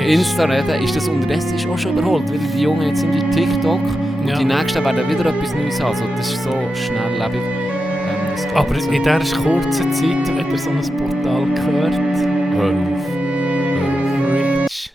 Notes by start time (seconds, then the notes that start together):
0.05 G#2 F3 B3 G#4
0.79 F#4
1.12 F3 B3 F4
1.84 D#4
2.18 A2 F#3 C#4
4.43 B2 F#3 D4 A4
5.16 G#4
5.52 F#3 D4 B4
5.87 G#4
6.24 A4
6.60 F#3 D4 B4
7.33 B4
7.68 D3 C#5
8.37 B4
8.72 C#3 E3 C#4 A#4
9.44 G#4
9.80 F#4
10.51 E4
10.84 D3 F#3 B3 D4
12.29 C#4
13.05 C#3 F3 D4 B4
13.82 G#4
14.19 F3 D4 C#5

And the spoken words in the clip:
Insta reden, ist das unterdessen ist auch schon überholt, weil die Jungen jetzt sind wie TikTok und Ja. die Nächsten werden wieder etwas Neues haben. Also das ist so schnelllebig, ähm, das Aber Ganze. in dieser kurzen Zeit, wenn ihr so ein Portal hört, Hör auf, hör auf. rich.